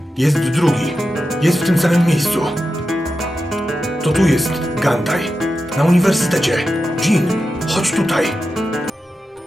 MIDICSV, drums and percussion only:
0, 0, Header, 1, 3, 480
1, 0, Start_track
1, 0, Tempo, 631579
1, 271, Time_signature, 4, 2, 24, 8
1, 6763, End_track
2, 0, Start_track
2, 0, Title_t, "Darbuka"
2, 510, Note_on_c, 9, 63, 71
2, 586, Note_off_c, 9, 63, 0
2, 650, Note_on_c, 9, 62, 51
2, 726, Note_off_c, 9, 62, 0
2, 1118, Note_on_c, 9, 62, 32
2, 1194, Note_off_c, 9, 62, 0
2, 1358, Note_on_c, 9, 63, 59
2, 1434, Note_off_c, 9, 63, 0
2, 1952, Note_on_c, 9, 64, 80
2, 2028, Note_off_c, 9, 64, 0
2, 2323, Note_on_c, 9, 63, 52
2, 2399, Note_off_c, 9, 63, 0
2, 2426, Note_on_c, 9, 63, 78
2, 2502, Note_off_c, 9, 63, 0
2, 2558, Note_on_c, 9, 62, 46
2, 2634, Note_off_c, 9, 62, 0
2, 3029, Note_on_c, 9, 62, 34
2, 3034, Note_on_c, 9, 63, 29
2, 3105, Note_off_c, 9, 62, 0
2, 3110, Note_off_c, 9, 63, 0
2, 3389, Note_on_c, 9, 64, 81
2, 3465, Note_off_c, 9, 64, 0
2, 3630, Note_on_c, 9, 63, 67
2, 3706, Note_off_c, 9, 63, 0
2, 3864, Note_on_c, 9, 63, 70
2, 3867, Note_on_c, 9, 62, 35
2, 3940, Note_off_c, 9, 63, 0
2, 3943, Note_off_c, 9, 62, 0
2, 4347, Note_on_c, 9, 63, 70
2, 4423, Note_off_c, 9, 63, 0
2, 4477, Note_on_c, 9, 62, 49
2, 4553, Note_off_c, 9, 62, 0
2, 4961, Note_on_c, 9, 62, 29
2, 5037, Note_off_c, 9, 62, 0
2, 5200, Note_on_c, 9, 63, 66
2, 5276, Note_off_c, 9, 63, 0
2, 5791, Note_on_c, 9, 64, 85
2, 5867, Note_off_c, 9, 64, 0
2, 6158, Note_on_c, 9, 63, 55
2, 6234, Note_off_c, 9, 63, 0
2, 6265, Note_on_c, 9, 63, 68
2, 6341, Note_off_c, 9, 63, 0
2, 6393, Note_on_c, 9, 62, 46
2, 6469, Note_off_c, 9, 62, 0
2, 6763, End_track
3, 0, Start_track
3, 0, Title_t, "Drums"
3, 276, Note_on_c, 9, 82, 37
3, 352, Note_off_c, 9, 82, 0
3, 402, Note_on_c, 9, 82, 26
3, 478, Note_off_c, 9, 82, 0
3, 516, Note_on_c, 9, 82, 64
3, 592, Note_off_c, 9, 82, 0
3, 643, Note_on_c, 9, 82, 28
3, 719, Note_off_c, 9, 82, 0
3, 757, Note_on_c, 9, 82, 39
3, 833, Note_off_c, 9, 82, 0
3, 885, Note_on_c, 9, 82, 25
3, 961, Note_off_c, 9, 82, 0
3, 994, Note_on_c, 9, 82, 61
3, 1070, Note_off_c, 9, 82, 0
3, 1123, Note_on_c, 9, 82, 29
3, 1199, Note_off_c, 9, 82, 0
3, 1237, Note_on_c, 9, 82, 37
3, 1313, Note_off_c, 9, 82, 0
3, 1365, Note_on_c, 9, 82, 26
3, 1441, Note_off_c, 9, 82, 0
3, 1473, Note_on_c, 9, 82, 64
3, 1549, Note_off_c, 9, 82, 0
3, 1605, Note_on_c, 9, 82, 29
3, 1681, Note_off_c, 9, 82, 0
3, 1717, Note_on_c, 9, 82, 37
3, 1793, Note_off_c, 9, 82, 0
3, 1955, Note_on_c, 9, 82, 68
3, 2031, Note_off_c, 9, 82, 0
3, 2086, Note_on_c, 9, 82, 28
3, 2162, Note_off_c, 9, 82, 0
3, 2195, Note_on_c, 9, 82, 41
3, 2271, Note_off_c, 9, 82, 0
3, 2324, Note_on_c, 9, 82, 28
3, 2400, Note_off_c, 9, 82, 0
3, 2437, Note_on_c, 9, 82, 71
3, 2513, Note_off_c, 9, 82, 0
3, 2566, Note_on_c, 9, 82, 31
3, 2642, Note_off_c, 9, 82, 0
3, 2675, Note_on_c, 9, 82, 41
3, 2751, Note_off_c, 9, 82, 0
3, 2802, Note_on_c, 9, 82, 27
3, 2878, Note_off_c, 9, 82, 0
3, 2915, Note_on_c, 9, 82, 69
3, 2991, Note_off_c, 9, 82, 0
3, 3044, Note_on_c, 9, 82, 29
3, 3120, Note_off_c, 9, 82, 0
3, 3155, Note_on_c, 9, 82, 39
3, 3231, Note_off_c, 9, 82, 0
3, 3283, Note_on_c, 9, 82, 27
3, 3359, Note_off_c, 9, 82, 0
3, 3391, Note_on_c, 9, 82, 76
3, 3467, Note_off_c, 9, 82, 0
3, 3522, Note_on_c, 9, 82, 29
3, 3598, Note_off_c, 9, 82, 0
3, 3632, Note_on_c, 9, 82, 42
3, 3708, Note_off_c, 9, 82, 0
3, 3874, Note_on_c, 9, 82, 75
3, 3950, Note_off_c, 9, 82, 0
3, 4004, Note_on_c, 9, 82, 30
3, 4080, Note_off_c, 9, 82, 0
3, 4114, Note_on_c, 9, 82, 41
3, 4190, Note_off_c, 9, 82, 0
3, 4241, Note_on_c, 9, 82, 28
3, 4317, Note_off_c, 9, 82, 0
3, 4351, Note_on_c, 9, 82, 67
3, 4427, Note_off_c, 9, 82, 0
3, 4481, Note_on_c, 9, 82, 31
3, 4557, Note_off_c, 9, 82, 0
3, 4592, Note_on_c, 9, 82, 42
3, 4668, Note_off_c, 9, 82, 0
3, 4721, Note_on_c, 9, 82, 29
3, 4797, Note_off_c, 9, 82, 0
3, 4834, Note_on_c, 9, 82, 71
3, 4910, Note_off_c, 9, 82, 0
3, 4960, Note_on_c, 9, 82, 30
3, 5036, Note_off_c, 9, 82, 0
3, 5073, Note_on_c, 9, 82, 39
3, 5149, Note_off_c, 9, 82, 0
3, 5199, Note_on_c, 9, 82, 27
3, 5275, Note_off_c, 9, 82, 0
3, 5312, Note_on_c, 9, 82, 69
3, 5388, Note_off_c, 9, 82, 0
3, 5439, Note_on_c, 9, 82, 31
3, 5515, Note_off_c, 9, 82, 0
3, 5549, Note_on_c, 9, 82, 42
3, 5625, Note_off_c, 9, 82, 0
3, 5788, Note_on_c, 9, 82, 72
3, 5864, Note_off_c, 9, 82, 0
3, 5922, Note_on_c, 9, 82, 30
3, 5998, Note_off_c, 9, 82, 0
3, 6030, Note_on_c, 9, 82, 41
3, 6106, Note_off_c, 9, 82, 0
3, 6160, Note_on_c, 9, 82, 28
3, 6236, Note_off_c, 9, 82, 0
3, 6272, Note_on_c, 9, 82, 71
3, 6348, Note_off_c, 9, 82, 0
3, 6400, Note_on_c, 9, 82, 31
3, 6476, Note_off_c, 9, 82, 0
3, 6510, Note_on_c, 9, 82, 42
3, 6586, Note_off_c, 9, 82, 0
3, 6638, Note_on_c, 9, 82, 28
3, 6714, Note_off_c, 9, 82, 0
3, 6763, End_track
0, 0, End_of_file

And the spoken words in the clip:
jest drugi. Jest w tym samym miejscu. To tu jest Gantaj. Na uniwersytecie. Jean, chodź tutaj.